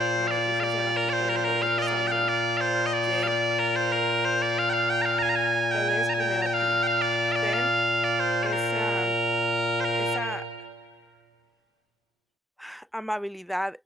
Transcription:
0.00 10.15 A#2 medium
0.00 0.27 C5 medium
0.27 0.60 D5 medium
0.27 0.31 F5 medium
0.60 0.97 D5 medium
0.60 0.63 F5 medium
0.97 1.10 A#4 medium
1.10 1.29 C5 medium
1.10 1.13 D5 medium
1.29 1.36 A#4 medium
1.36 1.45 C5 medium
1.45 1.62 A#4 medium
1.62 1.78 F5 loud
1.78 1.82 D5 medium
1.78 1.87 D#5 medium
1.87 1.95 D5 medium
1.95 2.07 D5 loud
2.07 2.12 G5 medium
2.12 2.28 F5 medium
2.28 2.57 D5 medium
2.57 2.86 C5 medium
2.57 2.61 F5 medium
2.86 2.93 D#5 medium
2.93 3.23 D5 loud
3.23 3.27 F5 medium
3.27 3.59 D5 medium
3.59 3.76 A#4 medium
3.76 3.92 C5 medium
3.92 4.25 A#4 medium
4.25 4.42 C5 loud
4.42 4.58 D5 medium
4.58 4.70 F5 loud
4.70 4.90 F5 loud
4.70 4.73 G5 loud
4.90 5.02 G5 loud
5.02 5.19 F5 medium
5.02 5.05 A#5 medium
5.19 5.29 G#5 loud
5.19 5.23 A#5 loud
5.29 5.35 A#5 medium
5.35 5.71 G#5 loud
5.71 5.88 G5 medium
5.88 6.09 G#5 loud
6.09 6.14 A#5 medium
6.14 6.20 G#5 medium
6.20 6.42 G5 loud
6.42 6.46 A#5 medium
6.46 6.54 G5 medium
6.54 6.83 F5 loud
6.83 6.87 G5 loud
6.87 7.01 F5 loud
7.01 7.32 D5 medium
7.32 7.53 D5 medium
7.32 7.36 F5 medium
7.53 8.04 F5 loud
8.04 8.20 D5 medium
8.20 8.43 C5 medium
8.43 8.53 C5 medium
8.43 8.46 D5 medium
8.53 9.81 A#4 medium
9.81 9.85 C5 medium
9.85 10.15 A#4 medium

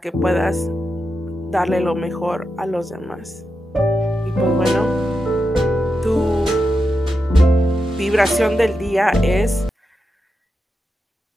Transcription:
0.14 3.74 E2 soft
0.14 3.75 E3 soft
0.19 3.77 A3 soft
0.19 3.78 D4 soft
0.24 1.69 B4 soft
1.67 3.76 G3 soft
1.67 3.76 B3 soft
1.67 3.76 E4 soft
1.67 3.77 B4 soft
3.75 5.52 A1 medium
3.75 5.53 G4 soft
3.75 3.78 C#5 soft
3.75 4.38 D5 medium
3.75 brush sweep soft
4.36 7.34 G3 soft
4.36 7.36 B3 soft
4.36 4.64 C5 medium
4.42 7.36 C4 soft
4.42 6.18 E4 soft
4.65 5.27 B4 medium
4.65 snare soft
4.65 hi-hat pedal soft
5.25 5.57 A4 medium
5.55 6.42 E1 medium
5.55 7.32 G4 soft
5.55 6.41 B4 medium
5.55 brush sweep soft
5.55 snare soft
6.16 7.34 D4 soft
6.16 7.36 E4 soft
6.45 7.31 C#2 medium
6.45 7.32 A4 medium
6.45 snare soft
6.45 hi-hat pedal soft
7.06 snare soft
7.30 9.11 F3 soft
7.30 9.11 A3 soft
7.35 8.82 D2 medium
7.35 9.15 C4 soft
7.35 brush sweep soft
7.35 snare soft
7.39 8.29 F4 soft
7.39 8.30 C5 medium
7.39 9.13 E5 soft
8.25 snare soft
8.25 hi-hat pedal soft
8.30 9.69 F4 soft
8.30 9.69 D5 medium
8.86 muted upright bass stroke soft
9.12 9.69 G1 medium
9.12 9.69 F3 soft
9.12 9.69 A3 soft
9.12 9.69 B3 soft
9.12 9.69 E5 soft
9.12 brush sweep soft
9.12 snare soft

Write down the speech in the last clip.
que puedas darle lo mejor a los demás. Y pues bueno, tu vibración del día es